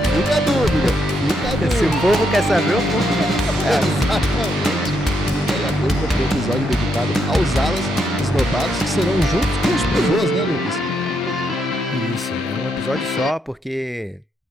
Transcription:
<<
  \new Staff \with { instrumentName = "Lead electric guitar" } { \time 4/4 \key g \dorian \tempo 4 = 144 c''8 d''8 cis''8 c''8 g'8 r4. | r8 bes''4 g''8 f''8 f''4. | r1 | r1 |
r1 | r2. f'4 | a'4 g'8 f'4. f'8 e'8~ | e'4 r2 e'8 bes'8 | }
  \new Staff \with { instrumentName = "Tonewheel organ" } { \time 4/4 \key g \dorian << { a'1 | c''4 a'2 c''4 | a'1~ | a'2 bes'2~ |
bes'1 | c''4 a'2 c''4 | a''2.~ a''8 g''8~ | g''1 | } \\ { d'1 | f'4 d'2 f'4 | d'1~ | d'1~ |
d'1 | f'4 d'2 f'4 | c''1~ | c''1 | } >> }
  \new Staff \with { instrumentName = "Tonewheel organ" } { \time 4/4 \key g \dorian g1 | bes4 g2 bes4 | g1~ | g1~ |
g1 | bes4 g2 bes4 | f'2.~ f'8 e'8~ | e'1 | }
  \new Staff \with { instrumentName = "Distorted electric guitar" } { \clef bass \time 4/4 \key g \dorian <g, d g>4 <g, d>8 <f, c f>8 <g, d g>4 <f c' f'>8 <g, d>8 | <bes, f bes>4 <g, d g>4 <g d' g'>8 <g, d g>8 <bes, f bes>4 | <g, d g>4 <g, d>8 <f, c f>8 <g, d g>4 <f c' f'>8 <g, d>8 | <g, d g>8 <g, d>8 <bes, f bes>8 <g, d>8 <g, d>8 <g, d g>8 <g, d>8 <g, d>8 |
<g, d g>4 <g, d>8 <f, c f>8 <g, d g>4 <f c' f'>8 <g, d>8 | <bes, f bes>4 <g, d g>4 <g d' g'>8 <g, d g>8 <bes, f bes>4 | <f, c f>8 <f, c f>8 <f, c f>8 <f, c f>8 <f, c f>8 <f, c f>8 <f, c f>8 <c g c'>8 | <c g c'>8 <c g c'>8 <c g c'>8 <c g c'>8 <c g c'>8 <c g c'>8 <c g c'>8 <c g c'>8 | }
  \new Staff \with { instrumentName = "Distorted electric guitar" } { \clef bass \time 4/4 \key g \dorian <g, d g>4 <g, d>8 <f, c f>8 <g, d g>4 <f c' f'>8 <g, d>8 | <bes, f bes>4 <g, d g>4 <g d' g'>8 <g, d g>8 <bes, f bes>4 | <g, d g>4 <g, d>8 <f, c f>8 <g, d g>4 <f c' f'>8 <g, d>8 | <g, d g>8 <g, d>8 <bes, f bes>8 <g, d>8 <g, d>8 <g, d g>8 <g, d>8 <g, d>8 |
<g, d g>4 <g, d>8 <f, c f>8 <g, d g>4 <f c' f'>8 <g, d>8 | <bes, f bes>4 <g, d g>4 <g d' g'>8 <g, d g>8 <bes, f bes>4 | r1 | r1 | }
  \new Staff \with { instrumentName = "Picked electric bass" } { \clef bass \time 4/4 \key g \dorian g,,4 g,,8 f,,8 g,,4 f,8 g,,8 | bes,,4 g,,4 g,8 g,,8 bes,,4 | g,,4 g,,8 f,,8 g,,4 f,8 g,,8 | g,,8 g,,8 bes,,8 g,,8 g,,8 g,,8 g,,8 g,,8 |
g,,4 g,,8 f,,8 g,,4 f,8 g,,8 | bes,,4 g,,4 g,8 g,,8 bes,,4 | r1 | r1 | }
  \new DrumStaff \with { instrumentName = "Drums" } \drummode { \time 4/4 <bd cymr>8 cymr8 <cymr sn>8 <bd cymr>8 <bd cymr>8 cymr8 <cymr sn>8 cymr8 | <bd cymr>8 cymr8 <cymr sn>8 cymr8 sn16 sn16 sn16 sn16 sn16 sn16 sn16 sn16 | <cymc bd>8 cymr8 <cymr sn>8 <bd cymr>8 <bd cymr>8 cymr8 <cymr sn>8 cymr8 | <bd cymr>8 cymr8 <cymr sn>8 cymr8 <bd cymr>8 <bd cymr>8 <cymr sn>8 cymr8 |
<bd cymr>8 cymr8 <cymr sn>8 <bd cymr>8 <bd cymr>8 cymr8 <cymr sn>8 cymr8 | <bd cymr>8 cymr8 <cymr sn>8 cymr8 <bd cymr>8 <bd cymr>8 <cymr sn>8 bd16 sn16 | r4 r4 r4 r4 | r4 r4 r4 r4 | }
>>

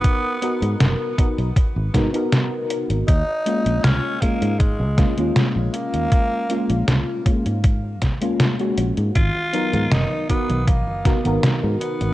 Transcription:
<<
  \new Staff \with { instrumentName = "FM electric piano" } { \time 4/4 \key gis \dorian \tempo 4 = 79 <b dis' fis' ais'>8 <b dis' fis' ais'>4 <b dis' fis' ais'>8 r8 <b dis' fis' ais'>16 <b dis' fis' ais'>4~ <b dis' fis' ais'>16 | r8 <gis ais cis' eis'>4 <gis ais cis' eis'>8 r8 <gis ais cis' eis'>16 <gis ais cis' eis'>4~ <gis ais cis' eis'>16~ | <gis ais cis' eis'>8 <gis ais cis' eis'>4 <gis ais cis' eis'>8 r8. <gis ais cis' eis'>8 <gis ais cis' fis'>8. | r8 <fis b dis' ais'>4 <b dis' fis' ais'>8 r8 <b dis' fis' ais'>16 <b dis' fis' ais'>4~ <b dis' fis' ais'>16 | }
  \new Staff \with { instrumentName = "Tenor saxophone" } { \time 4/4 \key gis \dorian b4. r2 r8 | dis'4 cis'8 ais8 gis4 r8 ais8~ | ais4. r2 r8 | eis'4 dis'8 b8 ais4 r8 b8 | }
  \new Staff \with { instrumentName = "Fingered electric bass" } { \clef bass \time 4/4 \key gis \dorian r8. gis,16 fis,,16 r8 b,,16 r16 gis,,16 gis,16 r4 gis,,16 | dis,16 r8 ais,,16 cis,16 r8 gis,8 cis,16 r16 dis,16 r16 ais,,16 r16 dis,16 | r8. ais,,16 cis,16 r8 gis,8. dis,4 ais,,16 gis,16 | gis,,16 r8 gis,16 fis,,16 r8 b,,8 fis,,16 r16 gis,,16 r16 gis,16 r16 gis,,16 | }
  \new DrumStaff \with { instrumentName = "Drums" } \drummode { \time 4/4 <hh bd>8 hh16 hh16 <hh sn>8 <hh bd>16 hh16 <hh bd>8 <hh bd sn>16 hh16 <hh sn>8 hh16 hh16 | <hh bd>8 hh16 hh16 <hh sn>8 <hh bd>16 hh16 <hh bd>8 <hh bd sn>16 hh16 <hh sn>8 hh16 hh16 | <hh bd>8 hh16 hh16 <hh sn>8 <hh bd>16 hh16 <hh bd>8 <hh bd sn>16 hh16 <hh sn>16 hh16 hh16 hh16 | <cgho hh bd>16 cgho16 hh16 <cgho hh>16 <cgho hh sn>16 cgho16 <hh bd>16 <cgho hh>16 <cgho hh bd>16 cgho16 <hh bd sn>16 <cgho hh>16 <cgho hh sn>16 cgho16 hh16 <cgho hh>16 | }
>>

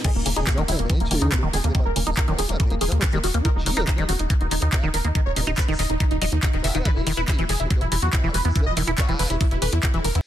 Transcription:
<<
  \new Staff \with { instrumentName = "Analog synth lead" } { \time 4/4 \key ees \phrygian \tempo 4 = 141 aes'16 bes16 bes16 aes'16 bes16 bes16 fes'16 bes16 r16 bes16 bes16 ees'16 bes16 bes16 aes'16 bes16 | bes16 bes'16 bes16 bes16 bes'16 bes16 aes'16 bes16 bes16 bes16 aes'16 bes16 bes16 bes16 ges'16 bes16 | bes'16 ees'16 ees'16 bes'16 ees'16 ees'16 ges'16 ees'16 r16 ees'16 ees'16 ees'16 ees'16 ees'16 bes'16 ees'16 | ees'16 des''16 ees'16 ees'16 ces''16 ees'16 ees''16 ees'16 ees'16 ees'16 ees''16 ees'16 ees'16 ees'16 fes''16 ees'16 |
b'16 e'16 e'16 b'16 e'16 e'16 aes'16 e'16 r16 e'16 e'16 ges'16 e'16 e'16 b'16 e'16 | e'16 ees''16 e'16 e'16 des''16 e'16 b'16 e'16 e'16 e'16 b'16 e'16 e'16 e'16 bes'16 e'16 | }
  \new Staff \with { instrumentName = "Acid bass" } { \clef bass \time 4/4 \key ees \phrygian ees16 r16 des16 ees'16 ees16 ees16 ees16 r16 fes16 r16 ees16 r8 ees16 ees16 bes16 | ees16 r16 des16 ees'16 ees16 ees16 ees16 r16 fes16 r16 ees16 r8 ees16 ees16 bes16 | ees16 r16 des16 ees'16 ees16 ees16 ees16 r16 fes16 r16 ees16 r8 ees16 ees16 bes16 | ees16 r16 des16 ees'16 ees16 ees16 ees16 r16 fes16 r16 ges16 r8 ees16 des16 ees16 |
e16 r16 ees16 e'16 e16 e16 e16 r16 ges16 r16 e16 r8 e16 e16 b16 | e16 r16 ees16 e'16 e16 e16 e16 r16 ges16 r16 e16 r8 e16 e16 b16 | }
  \new Staff \with { instrumentName = "Analog synth bass" } { \clef bass \time 4/4 \key ees \phrygian r16 ees,,16 ees,,16 ees,,16 r16 ees,,16 ees,,16 ees,,16 r16 ees,,16 ees,,16 ees,16 r16 ees,,16 ees,,16 ees,16 | r16 ees,,16 ees,,16 ees,,16 r16 ees,,16 ees,,16 ees,,16 r16 ees,,16 ees,,16 ees,16 r16 ees,,16 ees,,16 ees,16 | r16 ees,,16 ees,,16 ees,,16 r16 ees,,16 ees,,16 ees,,16 r16 ees,,16 ees,,16 ees,16 r16 ees,,16 ees,,16 ees,16 | r16 ees,,16 ees,,16 ees,,16 r16 ees,,16 ees,,16 ees,,16 r16 ees,,16 ees,,16 ees,16 r16 ees,,16 fes,,16 ees,,16 |
r16 e,,16 e,,16 e,,16 r16 e,,16 e,,16 e,,16 r16 e,,16 e,,16 e,16 r16 e,,16 e,,16 e,16 | r16 e,,16 e,,16 e,,16 r16 e,,16 e,,16 e,,16 r16 e,,16 e,,16 e,16 r16 e,,16 e,,16 e,16 | }
  \new DrumStaff \with { instrumentName = "Drums" } \drummode { \time 4/4 <cymc hh bd>8 hho16 hh16 <hc hh bd>16 hh16 hho16 hh16 <hh bd>16 hh16 hho16 hh16 <hc hh bd>8 hho16 hh16 | <hh bd>8 hho16 hh16 <hc hh bd>16 hh16 hho16 hh16 <hh bd>16 hh16 hho16 hh16 <hc hh bd>16 hh16 hho16 hh16 | <hh bd>8 hho16 hh16 <hc hh bd>16 hh16 hho16 hh16 <hh bd>16 hh16 hho16 hh16 <hc hh bd>8 hho16 hh16 | <hh bd>8 hho16 hh16 <hc hh bd>16 hh16 hho16 hh16 <hh bd>16 hh16 hho16 hh16 <hc hh bd>16 hh16 hho16 hh16 |
<hh bd>8 hho16 hh16 <hc hh bd>16 hh16 hho16 hh16 <hh bd>16 hh16 hho16 hh16 <hc hh bd>8 hho16 hh16 | <hh bd>8 hho16 hh16 <hc hh bd>16 hh16 hho16 hh16 <hh bd>16 hh16 hho16 hh16 <hc hh bd>16 hh16 hho16 hh16 | }
>>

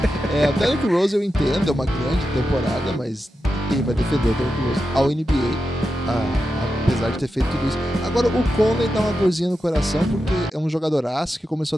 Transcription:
<<
  \new Staff \with { instrumentName = "Distorted electric guitar" } { \clef bass \time 4/4 \key d \minor \tempo 4 = 114 <d, a, d>4 <f, c f>8 r4 <g, d g>8 <d, a,>8 <a, e a>8 | <d, a, d>4 <f, c f>8 r4 <g, d g>8 <d, a,>8 <a, e a>8 | <d, a, d>4 <f, c f>8 r8 <f, c f>2 | <d, a, d>4 <f, c f>8 r8 <f, c f>2 |
<d, a, d>4 <f, c f>8 r4 <g, d g>8 <d, a,>8 <a, e a>8 | }
  \new Staff \with { instrumentName = "Picked electric bass" } { \clef bass \time 4/4 \key d \minor d,,4 f,,8 r4 g,,8 d,,8 a,,8 | d,,4 f,,8 r4 g,,8 d,,8 a,,8 | d,,4 f,,8 r8 f,,2 | d,,4 f,,8 r8 f,,2 |
d,,4 f,,8 r4 g,,8 d,,8 a,,8 | }
  \new DrumStaff \with { instrumentName = "Drums" } \drummode { \time 4/4 <hho bd>4 <hho sn>4 hho8 bd8 <hho sn>8 bd8 | <hho bd>4 <hho sn>4 hho8 bd8 <hho sn>8 bd8 | <hho bd>4 <hho sn>4 <hho bd>4 <hho sn>4 | <hho bd>4 <hho sn>4 <hho bd>4 <hho sn>4 |
<hho bd>4 <hho sn>4 hho8 bd8 <hho sn>8 bd8 | }
>>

